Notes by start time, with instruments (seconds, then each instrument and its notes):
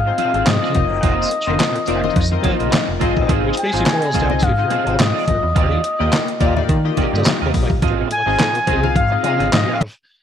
Already playing: fm bass G#2, analog synth lead F5
0.06 analog polysynth C4 D#4 F4 G#4 C5, muted clean electric guitar stroke
0.18 clean electric guitar C4 F4 G#4 C5, analog synth lead F5, closed hi-hat, muted conga
0.34 fm bass G#1, clean electric guitar C4 F4 G#4 C5, closed hi-hat
0.46 fm bass G#2, analog synth lead D#5, muted clean electric guitar stroke, snare, clap, closed hi-hat, high conga
0.62 clean electric guitar C4 F4 G#4 D5
0.74 fm bass F1, analog polysynth C4 D#4 F4 A#4 D#5, muted clean electric guitar stroke, kick, closed hi-hat, high conga
0.90 fm bass F#1, muted clean electric guitar stroke
1.02 fm bass F1, clean electric guitar A#3 D#4 F4 C5, analog synth lead D#5, kick, closed hi-hat
1.31 muted clean electric guitar stroke, closed hi-hat
1.47 fm bass F1, clean electric guitar A#3 D#4 F4 C5, analog polysynth C4 D#4 F4 A#4 D#5
1.60 snare, clap, closed hi-hat, high conga
1.75 muted clean electric guitar stroke, closed hi-hat
1.87 fm bass F1, clean electric guitar A#3 D#4 F4 C5, analog polysynth C4 D#4 F4 A#4 D5, closed hi-hat
2.03 analog polysynth C4 D#4 F4 A#4 D#5, muted clean electric guitar stroke, low conga
2.16 fm bass F2, muted clean electric guitar stroke, kick, closed hi-hat, muted conga
2.31 analog polysynth C4 D#4 F4 A#4 D#5, muted clean electric guitar stroke
2.43 clean electric guitar A#3 D#4 F4 C5, kick, closed hi-hat, muted conga, low conga
2.59 fm bass A#1, clean electric guitar A#3 D#4 F4 C5, closed hi-hat
2.73 snare, clap, closed hi-hat, high conga
2.88 fm bass F1, muted clean electric guitar stroke
3.00 fm bass G#1, clean electric guitar C4 F4 G#4 C5, analog polysynth C4 D#4 F4 G#4 D#5, kick, closed hi-hat, high conga
3.16 fm bass A1, muted clean electric guitar stroke, kick
3.28 fm bass G#1, clean electric guitar C4 F4 G#4 C5, kick, closed hi-hat
3.57 analog synth lead G#5, muted clean electric guitar stroke, closed hi-hat
3.73 fm bass G#1, analog polysynth C4 D#4 F4 G#4 D#5, clean electric guitar C4 F4 G#4 C5
3.86 snare, clap, closed hi-hat, high conga
4.01 muted clean electric guitar stroke, closed hi-hat
4.14 fm bass C2, clean electric guitar C4 F4 G#4 C5, analog polysynth C4 D#4 F4 G#4 D#5, kick, closed hi-hat
4.30 analog polysynth C4 D#4 F4 G#4 D#5, muted clean electric guitar stroke, low conga
4.42 fm bass G#2, analog synth lead F5, muted clean electric guitar stroke, kick, closed hi-hat, muted conga
4.57 analog polysynth C4 D#4 F4 G#4 D#5, muted clean electric guitar stroke
4.70 clean electric guitar C4 F4 G#4 C5, closed hi-hat, muted conga
4.86 fm bass G#1, clean electric guitar C4 F4 G#4 C5, closed hi-hat
4.99 fm bass G#2, analog synth lead D#5, snare, clap, closed hi-hat, high conga
5.14 clean electric guitar C4 F4 G#4 D5
5.27 fm bass G#1, analog synth lead D#5, muted clean electric guitar stroke, kick, closed hi-hat, high conga
5.43 fm bass E2, muted clean electric guitar stroke
5.55 fm bass D#2, clean electric guitar A#3 F4 G4 D5, analog synth lead D#5, kick, closed hi-hat
5.83 muted clean electric guitar stroke, closed hi-hat
5.99 fm bass D#2, analog polysynth A#3 D#4 F4 G4 D#5, clean electric guitar A#3 F4 G4 D5
6.13 snare, clap, closed hi-hat, high conga
6.28 muted clean electric guitar stroke, closed hi-hat
6.40 fm bass D#2, clean electric guitar A#3 F4 G4 D5, analog polysynth A#3 D#4 F4 G4 D5, kick, closed hi-hat
6.56 analog polysynth A#3 D#4 F4 G4 D5, muted clean electric guitar stroke, low conga
6.68 fm bass D#3, muted clean electric guitar stroke, kick, closed hi-hat, muted conga
6.84 analog polysynth A#3 D#4 F4 G4 D#5, muted clean electric guitar stroke
6.97 clean electric guitar A#3 F4 G4 D5, kick, closed hi-hat, muted conga, low conga
7.13 fm bass G2, clean electric guitar A#3 F4 G4 D5
7.26 snare, clap, closed hi-hat, high conga
7.41 fm bass D#2, clean electric guitar A#3 F4 G4 D#5
7.54 fm bass A#1, muted clean electric guitar stroke, kick, open hi-hat, high conga
7.69 fm bass A1, muted clean electric guitar stroke, kick
7.82 fm bass G#1, clean electric guitar C4 F4 G#4 D#5, kick, closed hi-hat
8.10 analog synth lead G#5, muted clean electric guitar stroke, closed hi-hat, muted conga
8.26 fm bass G#1, analog polysynth C4 D#4 F4 G#4 D#5, clean electric guitar C4 F4 G#4 D#5
8.39 snare, clap, closed hi-hat, high conga
8.54 muted clean electric guitar stroke, closed hi-hat
8.67 fm bass C2, clean electric guitar C4 F4 G#4 D#5, analog polysynth C4 D#4 F4 G#4 C5, kick, closed hi-hat
8.82 analog polysynth C4 D#4 F4 G#4 F5, muted clean electric guitar stroke, low conga
8.95 fm bass G#2, analog synth lead F5, muted clean electric guitar stroke, kick, closed hi-hat, muted conga
9.11 analog polysynth C4 D#4 F4 G#4 D#5, muted clean electric guitar stroke
9.23 clean electric guitar C4 F4 G#4 D#5, analog synth lead F5, closed hi-hat, muted conga
9.39 fm bass G#1, clean electric guitar C4 F4 G#4 D#5, closed hi-hat
9.52 fm bass G#2, analog synth lead D#5, muted clean electric guitar stroke, snare, clap, closed hi-hat, high conga
9.68 clean electric guitar C4 F4 G#4 F5
9.74 analog synth lead F5